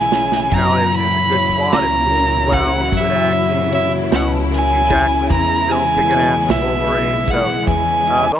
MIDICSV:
0, 0, Header, 1, 6, 480
1, 0, Start_track
1, 0, Tempo, 794702
1, 316, Time_signature, 6, 3, 24, 8
1, 5026, End_track
2, 0, Start_track
2, 0, Title_t, "Violin"
2, 0, Program_c, 0, 40
2, 0, Note_on_c, 0, 80, 93
2, 325, Note_on_c, 0, 82, 108
2, 334, Note_off_c, 0, 80, 0
2, 568, Note_on_c, 0, 83, 125
2, 577, Note_off_c, 0, 82, 0
2, 1043, Note_on_c, 0, 82, 113
2, 1052, Note_off_c, 0, 83, 0
2, 1530, Note_on_c, 0, 78, 95
2, 1539, Note_off_c, 0, 82, 0
2, 1790, Note_on_c, 0, 76, 98
2, 1799, Note_off_c, 0, 78, 0
2, 2257, Note_off_c, 0, 76, 0
2, 2260, Note_on_c, 0, 76, 85
2, 2365, Note_off_c, 0, 76, 0
2, 2500, Note_on_c, 0, 78, 87
2, 2605, Note_off_c, 0, 78, 0
2, 2741, Note_on_c, 0, 80, 107
2, 3187, Note_off_c, 0, 80, 0
2, 3210, Note_on_c, 0, 82, 103
2, 3450, Note_on_c, 0, 80, 110
2, 3459, Note_off_c, 0, 82, 0
2, 3931, Note_on_c, 0, 76, 94
2, 3940, Note_off_c, 0, 80, 0
2, 4409, Note_on_c, 0, 78, 88
2, 4418, Note_off_c, 0, 76, 0
2, 4639, Note_off_c, 0, 78, 0
2, 4642, Note_on_c, 0, 80, 96
2, 5026, Note_off_c, 0, 80, 0
2, 5026, End_track
3, 0, Start_track
3, 0, Title_t, "Nylon-string guitar"
3, 0, Program_c, 1, 24
3, 0, Note_on_c, 1, 52, 88
3, 0, Note_on_c, 1, 56, 61
3, 0, Note_on_c, 1, 61, 56
3, 0, Note_on_c, 1, 68, 54
3, 0, Note_on_c, 1, 71, 64
3, 76, Note_off_c, 1, 61, 0
3, 79, Note_on_c, 1, 61, 57
3, 309, Note_off_c, 1, 52, 0
3, 312, Note_on_c, 1, 54, 77
3, 361, Note_off_c, 1, 68, 0
3, 362, Note_off_c, 1, 56, 0
3, 367, Note_off_c, 1, 71, 0
3, 558, Note_off_c, 1, 61, 0
3, 561, Note_on_c, 1, 64, 59
3, 807, Note_on_c, 1, 73, 71
3, 1045, Note_on_c, 1, 61, 66
3, 1279, Note_on_c, 1, 70, 60
3, 1522, Note_off_c, 1, 64, 0
3, 1524, Note_on_c, 1, 64, 58
3, 1762, Note_off_c, 1, 54, 0
3, 1769, Note_on_c, 1, 54, 88
3, 2012, Note_off_c, 1, 64, 0
3, 2015, Note_on_c, 1, 64, 58
3, 2250, Note_off_c, 1, 73, 0
3, 2253, Note_on_c, 1, 73, 68
3, 2485, Note_off_c, 1, 61, 0
3, 2488, Note_on_c, 1, 61, 67
3, 2720, Note_off_c, 1, 70, 0
3, 2727, Note_on_c, 1, 70, 64
3, 2960, Note_off_c, 1, 64, 0
3, 2962, Note_on_c, 1, 64, 64
3, 3200, Note_on_c, 1, 52, 86
3, 3205, Note_off_c, 1, 54, 0
3, 3252, Note_off_c, 1, 70, 0
3, 3441, Note_off_c, 1, 64, 0
3, 3443, Note_on_c, 1, 64, 62
3, 3680, Note_off_c, 1, 73, 0
3, 3682, Note_on_c, 1, 73, 73
3, 3909, Note_off_c, 1, 61, 0
3, 3912, Note_on_c, 1, 59, 67
3, 4153, Note_on_c, 1, 68, 58
3, 4385, Note_off_c, 1, 64, 0
3, 4392, Note_on_c, 1, 64, 63
3, 4628, Note_off_c, 1, 52, 0
3, 4635, Note_on_c, 1, 52, 84
3, 4869, Note_off_c, 1, 64, 0
3, 4876, Note_on_c, 1, 64, 60
3, 5026, Note_off_c, 1, 52, 0
3, 5026, Note_off_c, 1, 59, 0
3, 5026, Note_off_c, 1, 64, 0
3, 5026, Note_off_c, 1, 68, 0
3, 5026, Note_off_c, 1, 73, 0
3, 5026, End_track
4, 0, Start_track
4, 0, Title_t, "String section"
4, 0, Program_c, 2, 48
4, 0, Note_on_c, 2, 46, 68
4, 0, Note_on_c, 2, 49, 75
4, 0, Note_on_c, 2, 52, 76
4, 0, Note_on_c, 2, 56, 68
4, 0, Note_on_c, 2, 64, 92
4, 288, Note_off_c, 2, 64, 0
4, 290, Note_off_c, 2, 52, 0
4, 290, Note_off_c, 2, 56, 0
4, 291, Note_off_c, 2, 49, 0
4, 313, Note_on_c, 2, 52, 66
4, 314, Note_on_c, 2, 54, 69
4, 315, Note_on_c, 2, 49, 71
4, 317, Note_on_c, 2, 64, 79
4, 3178, Note_off_c, 2, 52, 0
4, 3178, Note_off_c, 2, 54, 0
4, 3184, Note_off_c, 2, 46, 0
4, 3206, Note_on_c, 2, 52, 75
4, 3213, Note_on_c, 2, 59, 70
4, 3215, Note_on_c, 2, 56, 68
4, 4626, Note_off_c, 2, 59, 0
4, 4635, Note_on_c, 2, 61, 68
4, 5026, Note_off_c, 2, 49, 0
4, 5026, Note_off_c, 2, 52, 0
4, 5026, Note_off_c, 2, 56, 0
4, 5026, Note_off_c, 2, 61, 0
4, 5026, Note_off_c, 2, 64, 0
4, 5026, End_track
5, 0, Start_track
5, 0, Title_t, "Upright bass"
5, 0, Program_c, 3, 32
5, 0, Note_on_c, 3, 35, 90
5, 291, Note_off_c, 3, 35, 0
5, 310, Note_on_c, 3, 42, 102
5, 1015, Note_off_c, 3, 42, 0
5, 1038, Note_on_c, 3, 37, 82
5, 1741, Note_off_c, 3, 37, 0
5, 1763, Note_on_c, 3, 42, 93
5, 2462, Note_off_c, 3, 42, 0
5, 2489, Note_on_c, 3, 37, 88
5, 3180, Note_off_c, 3, 37, 0
5, 3202, Note_on_c, 3, 40, 104
5, 3894, Note_off_c, 3, 40, 0
5, 3915, Note_on_c, 3, 35, 102
5, 4609, Note_off_c, 3, 35, 0
5, 4634, Note_on_c, 3, 40, 102
5, 5026, Note_off_c, 3, 40, 0
5, 5026, End_track
6, 0, Start_track
6, 0, Title_t, "Drums"
6, 73, Note_on_c, 9, 38, 90
6, 133, Note_off_c, 9, 38, 0
6, 193, Note_on_c, 9, 38, 91
6, 254, Note_off_c, 9, 38, 0
6, 310, Note_on_c, 9, 51, 81
6, 313, Note_on_c, 9, 36, 100
6, 370, Note_off_c, 9, 51, 0
6, 374, Note_off_c, 9, 36, 0
6, 555, Note_on_c, 9, 51, 44
6, 616, Note_off_c, 9, 51, 0
6, 799, Note_on_c, 9, 51, 60
6, 859, Note_off_c, 9, 51, 0
6, 1042, Note_on_c, 9, 51, 79
6, 1044, Note_on_c, 9, 38, 105
6, 1102, Note_off_c, 9, 51, 0
6, 1105, Note_off_c, 9, 38, 0
6, 1288, Note_on_c, 9, 51, 39
6, 1348, Note_off_c, 9, 51, 0
6, 1523, Note_on_c, 9, 36, 96
6, 1525, Note_on_c, 9, 51, 57
6, 1584, Note_off_c, 9, 36, 0
6, 1586, Note_off_c, 9, 51, 0
6, 1765, Note_on_c, 9, 36, 99
6, 1766, Note_on_c, 9, 51, 76
6, 1826, Note_off_c, 9, 36, 0
6, 1826, Note_off_c, 9, 51, 0
6, 2007, Note_on_c, 9, 51, 44
6, 2068, Note_off_c, 9, 51, 0
6, 2249, Note_on_c, 9, 51, 59
6, 2309, Note_off_c, 9, 51, 0
6, 2488, Note_on_c, 9, 51, 75
6, 2490, Note_on_c, 9, 38, 108
6, 2548, Note_off_c, 9, 51, 0
6, 2551, Note_off_c, 9, 38, 0
6, 2731, Note_on_c, 9, 51, 41
6, 2735, Note_on_c, 9, 38, 37
6, 2791, Note_off_c, 9, 51, 0
6, 2795, Note_off_c, 9, 38, 0
6, 2960, Note_on_c, 9, 51, 61
6, 2962, Note_on_c, 9, 36, 94
6, 3020, Note_off_c, 9, 51, 0
6, 3023, Note_off_c, 9, 36, 0
6, 3203, Note_on_c, 9, 36, 97
6, 3204, Note_on_c, 9, 51, 82
6, 3264, Note_off_c, 9, 36, 0
6, 3264, Note_off_c, 9, 51, 0
6, 3442, Note_on_c, 9, 51, 41
6, 3502, Note_off_c, 9, 51, 0
6, 3688, Note_on_c, 9, 51, 58
6, 3748, Note_off_c, 9, 51, 0
6, 3924, Note_on_c, 9, 51, 70
6, 3926, Note_on_c, 9, 38, 109
6, 3984, Note_off_c, 9, 51, 0
6, 3987, Note_off_c, 9, 38, 0
6, 4164, Note_on_c, 9, 51, 42
6, 4224, Note_off_c, 9, 51, 0
6, 4396, Note_on_c, 9, 36, 96
6, 4399, Note_on_c, 9, 51, 57
6, 4456, Note_off_c, 9, 36, 0
6, 4460, Note_off_c, 9, 51, 0
6, 4635, Note_on_c, 9, 36, 101
6, 4636, Note_on_c, 9, 51, 76
6, 4695, Note_off_c, 9, 36, 0
6, 4697, Note_off_c, 9, 51, 0
6, 4875, Note_on_c, 9, 51, 38
6, 4935, Note_off_c, 9, 51, 0
6, 5026, End_track
0, 0, End_of_file